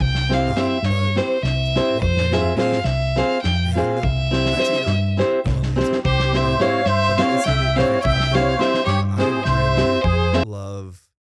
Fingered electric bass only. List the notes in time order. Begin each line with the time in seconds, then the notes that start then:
0.01 C2
0.83 G2
1.43 C2
2.02 F2
2.85 C2
3.44 F2
4.04 C2
4.87 G2
5.47 C2
6.05 C2
6.86 G2
7.48 C2
8.06 C2
8.87 G2
9.47 C2
10.05 F2